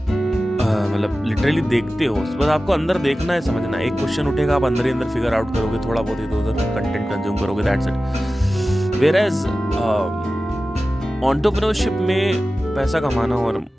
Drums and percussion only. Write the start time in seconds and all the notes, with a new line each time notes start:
0.07 kick, closed hi-hat
0.33 kick, closed hi-hat
0.59 cross-stick, closed hi-hat
0.85 closed hi-hat
1.10 kick, closed hi-hat
1.37 kick, cross-stick, closed hi-hat
1.62 closed hi-hat
1.89 closed hi-hat
2.14 kick, closed hi-hat
2.41 kick, cross-stick, closed hi-hat
2.66 closed hi-hat
2.93 closed hi-hat
3.19 kick, cross-stick, closed hi-hat
3.45 kick, closed hi-hat
3.72 closed hi-hat
3.97 cross-stick, closed hi-hat
4.23 kick, closed hi-hat
4.49 kick, closed hi-hat
4.75 cross-stick, closed hi-hat
5.02 closed hi-hat
5.28 kick, closed hi-hat
5.54 kick, cross-stick, closed hi-hat
5.81 closed hi-hat
6.06 closed hi-hat
6.32 kick, closed hi-hat
6.58 kick, cross-stick, closed hi-hat
6.85 closed hi-hat
7.11 closed hi-hat
7.36 kick, cross-stick, closed hi-hat
7.62 kick, closed hi-hat
7.88 closed hi-hat
8.14 cross-stick, closed hi-hat
8.40 kick, closed hi-hat
8.67 kick, closed hi-hat
8.92 cross-stick, closed hi-hat
9.19 closed hi-hat
9.45 kick, closed hi-hat
9.71 kick, cross-stick, closed hi-hat
9.98 closed hi-hat
10.24 closed hi-hat
10.49 kick, closed hi-hat
10.75 kick, cross-stick, closed hi-hat
11.02 closed hi-hat
11.28 closed hi-hat
11.53 kick, cross-stick, closed hi-hat
11.79 kick, closed hi-hat
12.06 closed hi-hat
12.32 cross-stick, closed hi-hat
12.57 kick, closed hi-hat
12.83 kick, closed hi-hat
13.10 cross-stick, closed hi-hat
13.36 closed hi-hat